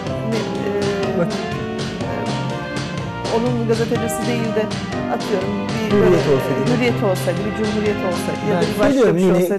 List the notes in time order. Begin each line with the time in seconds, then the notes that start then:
0.05 C2 E3 G3 C4 E4 C5, kick, ride
0.32 A#1 E3 G3 C#4 E4 A#4 C5, snare, clap, ride
0.55 G1, ride
0.81 F4, kick, snare, clap, ride
1.01 F1 F#3 A3 D#4 F4 F#4 D#5, kick, ride
1.30 G#3 F4 F#4 F5, snare, clap, ride
1.36 A3
1.51 A1 A3 D#4 F#4, kick, ride
1.79 kick, snare, clap, ride
2.00 A#1 A#2 A#3 D4 F4 A#4 D5, kick, ride
2.26 C2 A#3 D4 F4 C5, snare, clap, ride
2.49 D2 F4 C5, ride
2.76 kick, snare, clap, ride
2.97 A#1 D4 F4 A#4, kick, ride
3.24 A#3 D4 F4 C#5, snare, clap, ride
3.31 D5
3.46 C2, kick, ride
3.73 D2, kick, snare, clap, ride
3.95 D#2 D#3 A#3 D#4 G4 D#5, kick, ride
4.21 C2 G3 A#3 D#4 G4 D#5, snare, clap, ride
4.44 A#1, ride
4.71 G4, kick, snare, clap, ride
4.91 G1 G2 B3 D4 F4 G4 D#5, kick, ride
5.19 B3 D4 F4 G4 A4 B4, snare, clap, ride
5.41 A1, kick, ride
5.67 B1 A4, kick, snare, clap, ride
5.89 C2 C3 C4 D#4 G4 C5 D#5 C6, kick, ride
6.16 C#2 C4 D#4 G4 A#4 F5, snare, clap, ride
6.39 A#1, ride
6.65 G#4, kick, snare, clap, ride
6.87 C2 C3 A#3 E4 G4 C5 E5 A#5, kick, ride
7.15 A#3 E4 G4 C5, snare, clap, ride
7.35 E2 A#3 E4 G4, kick, ride
7.64 E1, kick, snare, clap, ride
7.84 F1 G#3 C4 F4 C5 F5 C6, kick, ride
8.12 G1 G3 C4 F4 G#4 G5, snare, clap, ride
8.20 G#3
8.35 A#1, ride
8.62 C4 F4 G#4, kick, snare, clap, ride
8.83 G#1, kick, ride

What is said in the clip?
Hani, e, Vakitti. e, onun gazetecisi değil de atıyorum bir Hürriyet böyle, olsaydı, e, hürriyet olsaydı, bir cumhuriyet olsaydı ya ben da bir başka bir şey olsaydı.